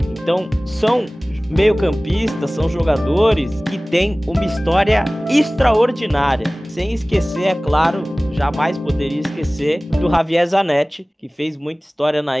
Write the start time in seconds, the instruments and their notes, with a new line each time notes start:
Already playing: tine electric piano E3 A3 D4 G4 B4 C5 G5, soft synth lead A4
0.00 sub bass B1, kick, closed hi-hat
0.16 soft synth lead C5, closed hi-hat
0.37 closed hi-hat
0.52 sub bass C2, kick, closed hi-hat
0.73 closed hi-hat
0.87 finger snap, snare, closed hi-hat
1.07 closed hi-hat
1.21 sub bass B1, closed hi-hat
1.44 closed hi-hat
1.51 tine electric piano E3 A3 D4
1.56 sub bass C2, tine electric piano G4 C5, soft synth lead A4, kick, closed hi-hat
1.78 soft synth lead G4, closed hi-hat
1.93 closed hi-hat
2.10 kick, closed hi-hat
2.14 soft synth lead A4
2.25 tine electric piano E3 A3 D4, soft synth lead C5, finger snap, snare, closed hi-hat
2.31 tine electric piano G4 C5
2.48 closed hi-hat
2.60 kick, closed hi-hat
2.80 sub bass B1, kick, closed hi-hat
2.92 sub bass D2, tine electric piano E3 A3 D4
2.96 tine electric piano G4 B4, soft synth lead D5, closed hi-hat
3.05 tine electric piano C5
3.17 closed hi-hat
3.31 sub bass C2, kick, closed hi-hat
3.52 closed hi-hat
3.66 finger snap, snare, closed hi-hat
3.87 closed hi-hat
4.00 sub bass B1, closed hi-hat
4.23 closed hi-hat
4.34 sub bass C2, tine electric piano E3 A3 D4, soft synth lead E5, kick, closed hi-hat
4.39 tine electric piano G4 C5
4.57 soft synth lead G5, closed hi-hat
4.72 closed hi-hat
4.89 soft synth lead E5, kick, closed hi-hat
5.01 tine electric piano E3 A3 D4
5.06 tine electric piano G4 A4, finger snap, snare, closed hi-hat
5.26 soft synth lead E5, closed hi-hat
5.41 closed hi-hat
5.58 sub bass B1, soft synth lead D5, kick, closed hi-hat
5.75 soft synth lead C5, closed hi-hat
5.96 closed hi-hat
6.10 sub bass C2, kick, closed hi-hat
6.31 closed hi-hat
6.45 finger snap, snare, closed hi-hat
6.65 closed hi-hat
6.79 sub bass B1, closed hi-hat
7.01 closed hi-hat
7.11 tine electric piano E3 A3 D4, kick, closed hi-hat
7.16 tine electric piano G4 C5, soft synth lead D5
7.35 soft synth lead C5, closed hi-hat
7.50 closed hi-hat
7.67 kick, closed hi-hat
7.81 tine electric piano E3 G3 D4, snare
7.85 tine electric piano G4 C5, finger snap, closed hi-hat
7.89 tine electric piano A3
8.05 closed hi-hat
8.18 kick, closed hi-hat
8.37 kick, closed hi-hat
8.52 tine electric piano E3 A3 D4, closed hi-hat
8.56 tine electric piano G4 B4, soft synth lead C5
8.66 tine electric piano C5
8.75 closed hi-hat
8.89 kick, closed hi-hat
9.10 closed hi-hat
9.24 finger snap, snare, closed hi-hat
9.43 kick, closed hi-hat
9.59 closed hi-hat
9.81 closed hi-hat
9.91 sub bass C2, tine electric piano E3 A3 D4, soft synth lead D4, kick, closed hi-hat
9.96 tine electric piano G4 C5
10.14 soft synth lead C4